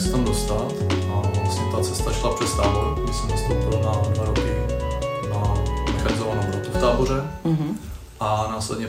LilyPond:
<<
  \new Staff \with { instrumentName = "Flute" } { \time 4/4 \key fis \minor \tempo 4 = 139 r2. a''8 b''8 | r4 cis'''2~ cis'''8 a''8 | r2. b''8 cis'''8 | r4 b''4 r4. a''8 |
r1 | }
  \new Staff \with { instrumentName = "Steel-string acoustic guitar" } { \time 4/4 \key fis \minor fis'8 gis'4. fis'8. a'8. gis'8 | fis'8 a'4. gis'8. fis'16 gis'8 a'8 | b'8 cis''4. b'8. cis''8. cis''8 | b'8 gis'2 fis'4 fis'8 |
r1 | }
  \new Staff \with { instrumentName = "Synth keys" } { \time 4/4 \key fis \minor <fis a fis' cis''>1~ | <fis a fis' cis''>1 | <b, b d' cis''>1~ | <b, b d' cis''>2.~ <b, b d' cis''>8 <fis fis' a' cis''>8 |
r1 | }
  \new Staff \with { instrumentName = "Harmonium" } { \time 4/4 \key fis \minor <cis fis a fis'>1~ | <cis fis a fis'>1 | <d b fis' cis''>1~ | <d b fis' cis''>2.~ <d b fis' cis''>8 <cis fis a fis'>8 |
r1 | }
  \new Staff \with { instrumentName = "808-style bass" } { \clef bass \time 4/4 \key fis \minor fis,,8 fis,,8. r8 fis,2~ fis,16~ | fis,8 fis,,8. r8 cis,4 fis,,8. fis,,8 | b,,8 fis,4~ fis,16 b,,4~ b,,16 d,16 b,,16 r8 | r8 b,,4~ b,,16 b,,16 r4. fis,,8~ |
fis,,8 r2. r8 | }
  \new DrumStaff \with { instrumentName = "Drums" } \drummode { \time 4/4 hh16 hh16 hh16 hh16 hh16 hh16 hh16 hh16 <hh sn>16 hh8 hh16 hh16 hh16 hh8 | hh16 hh16 hh16 hh16 hh16 hh16 <hh hho sn>16 hh16 <hh sn>16 hh8 hh16 hh16 hh16 hh8 | hh16 hh16 hh16 hh16 hh16 hh16 hh16 hh16 <hh sn>16 hh8 hh16 hh16 hh16 hh8 | hh16 hh16 hh16 hh16 hh16 hh16 <hh sn>16 hh16 <hh sn>16 hh8 hh16 hh16 hh16 cymc8 |
r4 r4 r4 r4 | }
>>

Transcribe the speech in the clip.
se tam dostat. A vlastně ta cesta šla přes tábor, kdy jsem nastoupil na dva roky na mechanizovanou rotu v táboře. Mhm. A následně